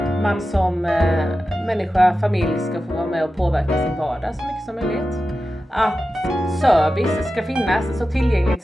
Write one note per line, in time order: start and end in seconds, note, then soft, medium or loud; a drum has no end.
0.00 0.49 G#3 medium
0.00 0.50 A#3 medium
0.00 0.50 C#4 medium
0.00 0.50 F4 medium
0.00 0.35 F5 medium
0.06 0.35 F#2 medium
0.38 muted upright bass stroke soft
0.54 0.99 E2 medium
0.88 1.45 D#5 medium
1.00 1.46 F2 loud
1.00 1.29 G#3 medium
1.00 1.29 A#3 medium
1.00 1.29 C#4 medium
1.00 1.29 F4 medium
1.48 1.94 F#2 medium
1.48 1.81 F5 medium
1.95 2.41 G#2 medium
2.41 2.89 A#2 loud
2.41 2.71 G#3 medium
2.41 2.71 A#3 medium
2.41 2.72 C#4 medium
2.41 2.71 F4 medium
2.89 3.36 D#2 medium
2.89 3.19 F#3 soft
2.89 3.19 A#3 soft
2.89 3.19 C#4 soft
2.89 3.19 D#4 medium
3.37 3.84 C#2 medium
3.68 3.83 F#3 medium
3.68 3.83 A#3 medium
3.68 3.83 C#4 medium
3.68 3.84 D#4 medium
3.72 4.30 F#5 medium
3.86 4.32 B1 medium
4.33 4.79 A#1 medium
4.39 4.57 G#5 medium
4.81 5.27 D2 medium
4.81 5.54 G#3 medium
4.81 5.54 B3 medium
4.81 5.55 D4 medium
4.81 5.55 F4 medium
5.29 5.59 B1 medium
5.61 muted upright bass stroke soft
5.77 5.95 D#2 medium
5.82 5.95 F#5 medium
5.93 6.09 C#2 medium
5.98 6.11 F5 medium
6.09 6.24 A#1 medium
6.15 6.27 F#5 medium
6.23 6.70 F2 loud
6.23 6.52 F#3 medium
6.23 6.53 A#3 medium
6.23 6.53 C#4 medium
6.23 6.53 F4 medium
6.30 6.58 G#5 loud
6.61 6.74 D#5 medium
6.72 7.18 F#2 medium
6.78 7.06 C#5 medium
7.03 7.17 G3 medium
7.03 7.18 A#3 medium
7.03 7.18 D4 medium
7.03 7.18 E4 medium
7.03 7.21 D#5 medium
7.19 7.65 E2 medium
7.25 7.53 E5 medium
7.55 7.64 G5 loud
7.66 8.13 D2 medium
7.66 7.96 G3 medium
7.66 7.96 A#3 medium
7.66 7.96 D4 medium
7.66 7.96 E4 medium
8.14 8.56 C2 medium
8.20 8.48 A#4 medium
8.46 8.56 A3 medium
8.46 8.56 C#4 medium
8.46 8.56 D4 medium
8.46 8.56 A4 medium
8.51 8.56 C5 medium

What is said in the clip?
man som eh, människa, familj ska få vara med och påverka sin vardag så mycket som möjligt. Att service ska finnas så tillgängligt